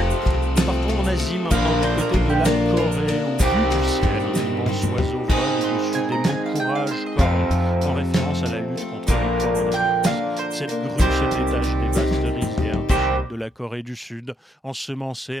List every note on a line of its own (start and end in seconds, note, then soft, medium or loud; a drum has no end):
0.00 0.11 F1 medium
0.00 1.49 F2 medium
0.00 1.49 C3 medium
0.00 0.21 F3 soft
0.00 1.50 F3 loud
0.00 0.22 A3 soft
0.00 1.50 A3 medium
0.00 0.23 C4 medium
0.00 1.50 C4 medium
0.00 1.51 F4 loud
0.00 0.24 A4 medium
0.10 shaker medium
0.22 0.55 F3 medium
0.22 0.56 A3 medium
0.22 0.56 C4 medium
0.22 0.55 A4 medium
0.26 1.22 C2 medium
0.26 kick medium
0.26 ride medium
0.42 shaker soft
0.56 0.90 F2 medium
0.56 0.89 C3 medium
0.56 0.87 F3 medium
0.56 0.87 A3 medium
0.56 0.88 C4 medium
0.56 0.88 A4 medium
0.56 snare loud
0.56 ride loud
0.56 shaker medium
0.88 1.20 F3 medium
0.88 1.19 A3 medium
0.88 1.18 C4 medium
0.88 1.17 A4 medium
0.88 ride medium
1.04 shaker medium
1.18 1.49 F3 medium
1.18 1.51 A3 medium
1.18 1.51 C4 medium
1.18 1.50 A4 medium
1.18 ride medium
1.18 shaker soft
1.50 2.00 A#1 loud
1.50 1.82 A#2 medium
1.50 3.38 D3 medium
1.50 1.82 F3 medium
1.50 1.83 A#3 medium
1.50 1.81 D4 loud
1.50 1.80 A#4 loud
1.50 1.66 F5 loud
1.50 kick loud
1.50 crash loud
1.50 shaker loud
1.54 3.40 F4 loud
1.68 1.82 A#4 medium
1.82 2.12 A#3 soft
1.82 2.13 D4 medium
1.82 2.14 A#4 medium
1.82 1.98 C5 medium
1.82 ride medium
1.98 2.14 A#4 medium
1.98 shaker medium
2.12 3.11 A#1 loud
2.12 2.45 F3 medium
2.12 2.45 A#3 medium
2.12 2.44 D4 medium
2.12 2.29 F4 medium
2.12 2.44 A#4 medium
2.12 kick medium
2.12 ride medium
2.29 2.44 G4 medium
2.29 shaker soft
2.45 2.78 A#2 medium
2.45 2.76 F3 medium
2.45 2.77 A#3 medium
2.45 2.77 D4 medium
2.45 2.76 F4 medium
2.45 2.77 A#4 medium
2.45 snare loud
2.45 ride loud
2.45 shaker loud
2.77 3.09 F3 medium
2.77 3.09 A#3 medium
2.77 3.09 D4 medium
2.77 4.62 F4 medium
2.77 3.07 A#4 medium
2.77 ride medium
2.92 shaker medium
3.08 3.40 A#3 medium
3.08 3.40 D4 medium
3.08 3.40 A#4 medium
3.08 ride medium
3.08 shaker soft
3.39 3.88 C2 loud
3.39 3.71 C3 medium
3.39 3.71 D#3 medium
3.39 5.28 G3 loud
3.39 3.71 C4 loud
3.39 3.70 D#4 loud
3.39 3.69 G4 medium
3.39 kick loud
3.39 ride loud
3.39 shaker loud
3.70 4.01 C4 medium
3.70 4.02 D#4 medium
3.70 4.02 G4 medium
3.70 ride medium
3.70 shaker soft
3.88 shaker medium
4.01 5.00 G2 medium
4.01 4.34 D#3 medium
4.01 4.34 C4 medium
4.01 4.33 D#4 medium
4.01 4.32 G4 medium
4.01 kick medium
4.01 ride medium
4.19 shaker soft
4.34 4.67 C3 medium
4.34 4.65 D#3 medium
4.34 4.66 C4 medium
4.34 4.66 D#4 medium
4.34 4.66 G4 medium
4.34 snare medium
4.34 shaker loud
4.66 4.98 D#3 medium
4.66 4.98 C4 medium
4.66 4.99 D#4 medium
4.66 4.97 G4 medium
4.66 high tom medium
4.82 mid tom medium
4.82 shaker medium
4.98 5.30 C4 soft
4.98 5.30 D#4 medium
4.98 5.29 G4 medium
4.98 mid tom loud
5.29 5.93 G#2 medium
5.29 6.26 G#2 medium
5.29 5.93 D#3 medium
5.29 5.93 G#3 medium
5.29 5.93 C4 medium
5.29 5.93 D#4 medium
5.29 5.94 G#4 medium
5.29 kick loud
5.29 crash loud
5.61 5.93 C6 medium
5.61 closed hi-hat medium
5.93 6.25 G#3 medium
5.93 6.25 C4 medium
5.93 6.25 D#4 medium
5.93 6.25 G#4 medium
5.93 6.08 G#5 medium
5.93 closed hi-hat medium
6.12 6.25 A#5 medium
6.24 6.89 G#2 medium
6.24 6.89 D#3 medium
6.24 6.89 G#3 medium
6.24 6.88 C4 medium
6.24 6.87 D#4 medium
6.24 6.85 G#4 medium
6.24 snare loud
6.24 closed hi-hat medium
6.29 6.41 G#5 medium
6.46 6.58 F5 medium
6.56 closed hi-hat medium
6.60 6.73 G5 medium
6.75 6.88 F5 medium
6.86 7.19 C4 soft
6.86 7.19 D#4 soft
6.86 7.18 G#4 medium
6.86 closed hi-hat medium
6.90 7.20 G#3 soft
6.90 7.04 C5 medium
7.06 7.20 D#5 medium
7.18 7.82 F2 medium
7.18 7.43 F2 medium
7.18 7.82 C3 medium
7.18 7.83 F3 medium
7.18 7.83 A3 medium
7.18 7.83 C4 medium
7.18 9.08 F4 medium
7.18 7.83 A4 medium
7.18 9.06 F5 medium
7.18 kick loud
7.18 closed hi-hat medium
7.50 8.47 F2 medium
7.50 closed hi-hat medium
7.81 8.14 F3 medium
7.81 8.15 A3 medium
7.81 8.14 C4 medium
7.81 closed hi-hat medium
7.86 8.13 A4 medium
8.14 8.79 F2 medium
8.14 8.78 C3 medium
8.14 8.78 F3 medium
8.14 8.78 A3 medium
8.14 8.77 C4 medium
8.14 8.76 A4 medium
8.14 snare loud
8.14 closed hi-hat medium
8.46 closed hi-hat medium
8.77 9.07 F3 soft
8.77 9.07 A3 medium
8.77 9.08 C4 medium
8.77 9.09 A4 medium
8.77 closed hi-hat medium
9.07 10.06 A#1 medium
9.07 9.71 A#2 medium
9.07 10.97 D3 medium
9.07 9.70 F3 medium
9.07 9.71 A#3 medium
9.07 9.72 D4 medium
9.07 9.72 A#4 loud
9.07 kick loud
9.07 closed hi-hat loud
9.07 shaker loud
9.11 10.98 F4 medium
9.40 closed hi-hat medium
9.55 shaker medium
9.72 10.04 F3 medium
9.72 10.04 A#3 medium
9.72 10.03 D4 medium
9.72 10.02 A#4 medium
9.72 10.04 G5 loud
9.72 closed hi-hat medium
9.72 shaker soft
10.04 10.68 A#2 medium
10.04 10.68 F3 medium
10.04 10.68 A#3 medium
10.04 10.68 D4 medium
10.04 10.66 A#4 medium
10.04 10.36 F5 medium
10.04 snare loud
10.04 closed hi-hat loud
10.04 shaker loud
10.37 10.99 C5 medium
10.37 closed hi-hat medium
10.51 shaker medium
10.68 11.01 A#3 soft
10.68 11.00 D4 soft
10.68 10.99 A#4 medium
10.68 closed hi-hat medium
10.98 11.24 C2 medium
10.98 11.63 C3 medium
10.98 11.61 D#3 medium
10.98 12.88 G3 medium
10.98 11.61 C4 medium
10.98 11.64 D#4 medium
10.98 11.61 C5 loud
10.98 kick loud
10.98 closed hi-hat loud
10.98 shaker loud
11.03 11.64 G4 loud
11.16 shaker soft
11.31 12.28 C2 medium
11.31 closed hi-hat medium
11.47 shaker medium
11.62 11.94 D#3 medium
11.62 11.94 C4 medium
11.62 11.95 D#4 medium
11.62 11.94 G4 medium
11.62 closed hi-hat medium
11.62 shaker soft
11.93 12.58 C4 medium
11.93 12.58 D#4 medium
11.93 12.57 G4 medium
11.93 snare medium
11.93 shaker loud
11.97 12.59 C3 medium
11.97 12.59 D#3 medium
12.11 snare medium
12.26 shaker soft
12.42 mid tom medium
12.42 shaker medium
12.58 12.89 D#4 medium
12.58 12.90 G4 medium
12.58 mid tom loud
12.62 12.89 C4 soft
12.74 floor tom medium
12.89 13.19 C2 medium
12.89 13.14 C3 medium
12.89 13.15 D#3 medium
12.89 13.15 G3 medium
12.89 13.15 C4 medium
12.89 13.15 D#4 medium
12.89 13.15 G4 medium
12.89 13.19 C5 medium
12.89 kick loud
12.89 china medium
12.89 shaker medium